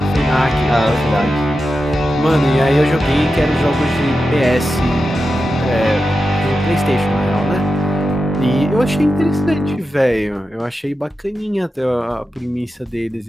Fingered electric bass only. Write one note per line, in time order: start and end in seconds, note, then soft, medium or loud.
0.15 0.44 D2 medium
0.51 0.80 D2 medium
0.86 1.15 D2 medium
1.22 1.51 D2 medium
1.58 2.15 D2 medium
2.30 2.58 D2 medium
2.65 2.94 D2 medium
3.01 3.29 E1 medium
3.37 3.65 E1 medium
3.72 4.01 E1 medium
4.08 4.36 E1 medium
4.44 5.01 E1 medium
5.15 5.44 E1 medium
5.51 5.79 E1 medium
5.85 9.71 G1 medium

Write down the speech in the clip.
FENAC. Ah, pode crer. Mano, e aí eu joguei que eram os jogos de PS, é, de PlayStation, na real, né? E eu achei interessante, velho. Eu achei bacaninha até a, a premissa deles.